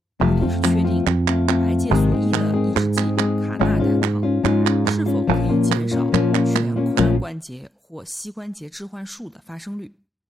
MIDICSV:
0, 0, Header, 1, 5, 480
1, 0, Start_track
1, 0, Key_signature, -5, "minor"
1, 0, Tempo, 423131
1, 244, Time_signature, 4, 2, 24, 8
1, 9394, End_track
2, 0, Start_track
2, 0, Title_t, "Nylon-string guitar"
2, 0, Program_c, 0, 24
2, 224, Note_on_c, 0, 48, 66
2, 229, Note_on_c, 0, 53, 72
2, 240, Note_on_c, 0, 57, 80
2, 244, Note_on_c, 0, 60, 73
2, 248, Note_on_c, 0, 65, 82
2, 455, Note_off_c, 0, 65, 0
2, 464, Note_off_c, 0, 60, 0
2, 466, Note_off_c, 0, 48, 0
2, 468, Note_off_c, 0, 53, 0
2, 468, Note_on_c, 0, 65, 50
2, 474, Note_off_c, 0, 57, 0
2, 477, Note_on_c, 0, 60, 51
2, 485, Note_on_c, 0, 57, 37
2, 708, Note_off_c, 0, 57, 0
2, 708, Note_off_c, 0, 65, 0
2, 713, Note_off_c, 0, 60, 0
2, 717, Note_on_c, 0, 53, 51
2, 721, Note_on_c, 0, 57, 53
2, 727, Note_on_c, 0, 60, 59
2, 736, Note_on_c, 0, 65, 57
2, 946, Note_off_c, 0, 65, 0
2, 953, Note_off_c, 0, 53, 0
2, 955, Note_off_c, 0, 57, 0
2, 958, Note_off_c, 0, 60, 0
2, 959, Note_on_c, 0, 65, 53
2, 971, Note_on_c, 0, 60, 48
2, 984, Note_on_c, 0, 57, 44
2, 1195, Note_off_c, 0, 65, 0
2, 1196, Note_off_c, 0, 57, 0
2, 1198, Note_off_c, 0, 60, 0
2, 1445, Note_on_c, 0, 65, 51
2, 1455, Note_on_c, 0, 60, 44
2, 1463, Note_on_c, 0, 57, 42
2, 1666, Note_off_c, 0, 65, 0
2, 1676, Note_off_c, 0, 60, 0
2, 1680, Note_on_c, 0, 65, 54
2, 1687, Note_off_c, 0, 57, 0
2, 1690, Note_on_c, 0, 60, 48
2, 1704, Note_on_c, 0, 57, 41
2, 2155, Note_on_c, 0, 48, 81
2, 2156, Note_off_c, 0, 65, 0
2, 2159, Note_off_c, 0, 60, 0
2, 2166, Note_off_c, 0, 57, 0
2, 2166, Note_on_c, 0, 51, 80
2, 2170, Note_on_c, 0, 56, 84
2, 2172, Note_on_c, 0, 60, 87
2, 2179, Note_on_c, 0, 68, 78
2, 2389, Note_off_c, 0, 68, 0
2, 2394, Note_off_c, 0, 48, 0
2, 2395, Note_off_c, 0, 60, 0
2, 2399, Note_off_c, 0, 51, 0
2, 2401, Note_off_c, 0, 56, 0
2, 2403, Note_on_c, 0, 68, 50
2, 2409, Note_on_c, 0, 60, 46
2, 2423, Note_on_c, 0, 56, 44
2, 2629, Note_off_c, 0, 56, 0
2, 2633, Note_off_c, 0, 60, 0
2, 2633, Note_on_c, 0, 51, 54
2, 2638, Note_off_c, 0, 68, 0
2, 2642, Note_on_c, 0, 56, 58
2, 2647, Note_on_c, 0, 60, 54
2, 2652, Note_on_c, 0, 68, 61
2, 2863, Note_off_c, 0, 68, 0
2, 2873, Note_off_c, 0, 51, 0
2, 2876, Note_on_c, 0, 68, 55
2, 2878, Note_off_c, 0, 56, 0
2, 2880, Note_off_c, 0, 60, 0
2, 2893, Note_on_c, 0, 60, 45
2, 2904, Note_on_c, 0, 56, 44
2, 3112, Note_off_c, 0, 60, 0
2, 3115, Note_off_c, 0, 56, 0
2, 3115, Note_off_c, 0, 68, 0
2, 3365, Note_on_c, 0, 68, 54
2, 3372, Note_on_c, 0, 60, 47
2, 3380, Note_on_c, 0, 56, 42
2, 3587, Note_off_c, 0, 68, 0
2, 3594, Note_off_c, 0, 60, 0
2, 3601, Note_on_c, 0, 68, 54
2, 3606, Note_off_c, 0, 56, 0
2, 3608, Note_on_c, 0, 60, 50
2, 3621, Note_on_c, 0, 56, 45
2, 4064, Note_off_c, 0, 56, 0
2, 4077, Note_off_c, 0, 68, 0
2, 4078, Note_on_c, 0, 56, 82
2, 4080, Note_off_c, 0, 60, 0
2, 4088, Note_on_c, 0, 61, 80
2, 4101, Note_on_c, 0, 65, 82
2, 4291, Note_off_c, 0, 65, 0
2, 4305, Note_on_c, 0, 65, 55
2, 4310, Note_off_c, 0, 61, 0
2, 4315, Note_off_c, 0, 56, 0
2, 4324, Note_on_c, 0, 61, 43
2, 4546, Note_off_c, 0, 61, 0
2, 4548, Note_off_c, 0, 65, 0
2, 4797, Note_on_c, 0, 65, 55
2, 4814, Note_on_c, 0, 61, 44
2, 5024, Note_off_c, 0, 61, 0
2, 5031, Note_on_c, 0, 56, 75
2, 5034, Note_off_c, 0, 65, 0
2, 5037, Note_on_c, 0, 61, 76
2, 5050, Note_on_c, 0, 65, 88
2, 5254, Note_off_c, 0, 65, 0
2, 5268, Note_on_c, 0, 65, 54
2, 5270, Note_off_c, 0, 56, 0
2, 5274, Note_off_c, 0, 61, 0
2, 5291, Note_on_c, 0, 61, 42
2, 5499, Note_off_c, 0, 61, 0
2, 5502, Note_off_c, 0, 65, 0
2, 5739, Note_on_c, 0, 65, 51
2, 5759, Note_on_c, 0, 61, 38
2, 5982, Note_off_c, 0, 61, 0
2, 5982, Note_on_c, 0, 53, 72
2, 5984, Note_off_c, 0, 65, 0
2, 5991, Note_on_c, 0, 58, 79
2, 5995, Note_on_c, 0, 61, 79
2, 6003, Note_on_c, 0, 65, 83
2, 6218, Note_off_c, 0, 65, 0
2, 6225, Note_off_c, 0, 53, 0
2, 6226, Note_off_c, 0, 61, 0
2, 6229, Note_off_c, 0, 58, 0
2, 6232, Note_on_c, 0, 65, 56
2, 6240, Note_on_c, 0, 61, 49
2, 6246, Note_on_c, 0, 58, 42
2, 6463, Note_off_c, 0, 58, 0
2, 6464, Note_off_c, 0, 65, 0
2, 6465, Note_off_c, 0, 61, 0
2, 6709, Note_on_c, 0, 65, 50
2, 6719, Note_on_c, 0, 61, 51
2, 6730, Note_on_c, 0, 58, 41
2, 6938, Note_off_c, 0, 58, 0
2, 6942, Note_on_c, 0, 53, 70
2, 6944, Note_off_c, 0, 61, 0
2, 6947, Note_off_c, 0, 65, 0
2, 6951, Note_on_c, 0, 58, 74
2, 6957, Note_on_c, 0, 61, 77
2, 6964, Note_on_c, 0, 65, 86
2, 7170, Note_off_c, 0, 65, 0
2, 7181, Note_off_c, 0, 61, 0
2, 7183, Note_off_c, 0, 53, 0
2, 7183, Note_on_c, 0, 65, 54
2, 7188, Note_off_c, 0, 58, 0
2, 7194, Note_on_c, 0, 61, 45
2, 7201, Note_on_c, 0, 58, 44
2, 7424, Note_off_c, 0, 58, 0
2, 7424, Note_off_c, 0, 61, 0
2, 7424, Note_off_c, 0, 65, 0
2, 7669, Note_on_c, 0, 65, 50
2, 7684, Note_on_c, 0, 61, 42
2, 7689, Note_on_c, 0, 58, 39
2, 7903, Note_off_c, 0, 58, 0
2, 7906, Note_off_c, 0, 65, 0
2, 7909, Note_off_c, 0, 61, 0
2, 7910, Note_on_c, 0, 46, 69
2, 7912, Note_on_c, 0, 53, 73
2, 7916, Note_on_c, 0, 58, 73
2, 7922, Note_on_c, 0, 61, 73
2, 7928, Note_on_c, 0, 65, 81
2, 8108, Note_off_c, 0, 46, 0
2, 8109, Note_off_c, 0, 53, 0
2, 8111, Note_off_c, 0, 58, 0
2, 8114, Note_off_c, 0, 61, 0
2, 8117, Note_off_c, 0, 65, 0
2, 9394, End_track
3, 0, Start_track
3, 0, Title_t, "Fretless electric bass"
3, 0, Program_c, 1, 35
3, 238, Note_on_c, 1, 29, 85
3, 455, Note_off_c, 1, 29, 0
3, 477, Note_on_c, 1, 41, 78
3, 1124, Note_off_c, 1, 41, 0
3, 1208, Note_on_c, 1, 41, 82
3, 2065, Note_off_c, 1, 41, 0
3, 2170, Note_on_c, 1, 32, 94
3, 2385, Note_off_c, 1, 32, 0
3, 2414, Note_on_c, 1, 44, 75
3, 3054, Note_off_c, 1, 44, 0
3, 3132, Note_on_c, 1, 44, 87
3, 3986, Note_off_c, 1, 44, 0
3, 4091, Note_on_c, 1, 32, 95
3, 4305, Note_off_c, 1, 32, 0
3, 4328, Note_on_c, 1, 44, 80
3, 4969, Note_off_c, 1, 44, 0
3, 5042, Note_on_c, 1, 44, 87
3, 5898, Note_off_c, 1, 44, 0
3, 6002, Note_on_c, 1, 34, 92
3, 6218, Note_off_c, 1, 34, 0
3, 6249, Note_on_c, 1, 46, 79
3, 6887, Note_off_c, 1, 46, 0
3, 6961, Note_on_c, 1, 46, 84
3, 7815, Note_off_c, 1, 46, 0
3, 7926, Note_on_c, 1, 34, 83
3, 8147, Note_off_c, 1, 34, 0
3, 9394, End_track
4, 0, Start_track
4, 0, Title_t, "Muted nylon-string guitar strokes"
4, 1203, Note_on_c, 9, 29, 64
4, 1317, Note_off_c, 9, 29, 0
4, 3121, Note_on_c, 9, 29, 61
4, 3235, Note_off_c, 9, 29, 0
4, 4556, Note_on_c, 9, 29, 70
4, 4669, Note_off_c, 9, 29, 0
4, 5503, Note_on_c, 9, 29, 66
4, 5616, Note_off_c, 9, 29, 0
4, 6472, Note_on_c, 9, 29, 67
4, 6585, Note_off_c, 9, 29, 0
4, 7433, Note_on_c, 9, 29, 65
4, 7546, Note_off_c, 9, 29, 0
4, 9394, End_track
5, 0, Start_track
5, 0, Title_t, "Drums"
5, 727, Note_on_c, 9, 39, 76
5, 840, Note_off_c, 9, 39, 0
5, 1213, Note_on_c, 9, 39, 82
5, 1326, Note_off_c, 9, 39, 0
5, 1449, Note_on_c, 9, 39, 73
5, 1563, Note_off_c, 9, 39, 0
5, 1688, Note_on_c, 9, 39, 81
5, 1802, Note_off_c, 9, 39, 0
5, 2653, Note_on_c, 9, 39, 83
5, 2766, Note_off_c, 9, 39, 0
5, 3138, Note_on_c, 9, 39, 83
5, 3251, Note_off_c, 9, 39, 0
5, 3381, Note_on_c, 9, 39, 78
5, 3494, Note_off_c, 9, 39, 0
5, 3618, Note_on_c, 9, 39, 80
5, 3731, Note_off_c, 9, 39, 0
5, 4575, Note_on_c, 9, 39, 80
5, 4689, Note_off_c, 9, 39, 0
5, 5051, Note_on_c, 9, 39, 79
5, 5164, Note_off_c, 9, 39, 0
5, 5294, Note_on_c, 9, 39, 77
5, 5407, Note_off_c, 9, 39, 0
5, 5529, Note_on_c, 9, 39, 81
5, 5643, Note_off_c, 9, 39, 0
5, 6487, Note_on_c, 9, 39, 76
5, 6600, Note_off_c, 9, 39, 0
5, 6969, Note_on_c, 9, 39, 75
5, 7083, Note_off_c, 9, 39, 0
5, 7201, Note_on_c, 9, 39, 80
5, 7314, Note_off_c, 9, 39, 0
5, 7442, Note_on_c, 9, 39, 76
5, 7555, Note_off_c, 9, 39, 0
5, 7915, Note_on_c, 9, 39, 94
5, 8029, Note_off_c, 9, 39, 0
5, 9394, End_track
0, 0, End_of_file